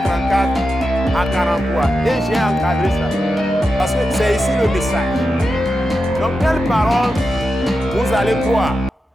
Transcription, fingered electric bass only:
0.06 0.27 C2 medium
0.31 0.53 C2 medium
0.57 0.79 C2 medium
0.83 1.04 C2 medium
1.07 1.51 C2 medium
1.59 1.80 C2 medium
1.83 2.05 D#2 medium
2.10 2.31 A#1 medium
2.36 2.57 D#2 medium
2.61 2.82 D#2 medium
2.86 3.07 D#2 medium
3.11 3.55 G2 medium
3.62 3.84 C2 medium
3.87 4.09 C2 medium
4.13 4.34 C2 medium
4.39 4.60 C2 medium
4.65 5.08 C2 medium
5.15 5.42 E2 medium
5.40 5.62 F1 medium
5.66 5.87 C2 medium
5.91 6.12 F1 medium
6.16 6.37 F1 medium
6.41 6.63 F1 medium
6.66 7.09 A#1 medium
7.16 7.36 C2 medium
7.41 7.61 C2 medium
7.66 7.86 C2 medium
7.93 8.12 C2 medium
8.18 8.37 A#1 medium
8.43 8.62 C2 medium
8.68 8.87 C2 medium

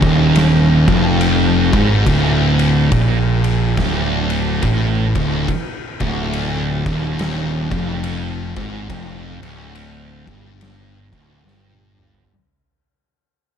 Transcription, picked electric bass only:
0.02 0.84 D#1 loud
0.88 1.69 F1 loud
1.73 2.04 G#1 loud
2.06 2.88 D1 medium
2.92 3.73 A#1 medium
3.78 4.59 D1 loud
4.63 5.11 A1 medium
5.15 5.46 D1 medium
6.01 6.82 D1 loud
6.86 7.67 D#1 loud
7.72 8.53 F1 medium
8.56 8.87 G#1 loud
8.89 9.38 F1 medium
9.41 10.23 D1 loud
10.27 11.08 G1 loud
11.13 11.43 D1 medium
11.45 12.26 G1 loud

